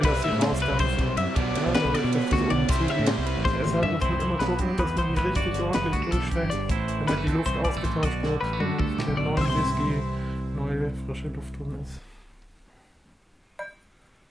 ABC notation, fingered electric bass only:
X:1
M:7/8
L:1/16
Q:1/4=157
K:Clyd
V:1 name="Fingered electric bass" clef=bass
C,,2 z A,,2 C,,2 B,,,3 B,,,2 F,, z | B,,,2 z B,,, z B,,, z B,,2 z D,,2 B,,,2 | C,,2 z A,,2 C,,2 A,,,3 A,,,2 G,, z | C,,4 B,,,2 G,, z E,,2 z C,, A,,,2 |
G,,,4 F,,,2 D,, z B,,,2 z G,,, G,,,2 | A,,,4 F,,,2 E,, z C,,2 z A,,, A,,,2 | B,,,4 A,,,2 F,, z D,,2 z B,,, B,,,2 | C,,12- C,,2- |
C,,12- C,,2 |]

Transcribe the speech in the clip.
Mhm. dass sie Mhm. rausdampfen. Ja, dadurch, dass das oben zugeht. Deshalb muss man immer gucken, dass man die richtig ordentlich durchschwenkt, damit die Luft ausgetauscht wird, damit für den neuen Mhm. Whisky neue frische Luft drin ist.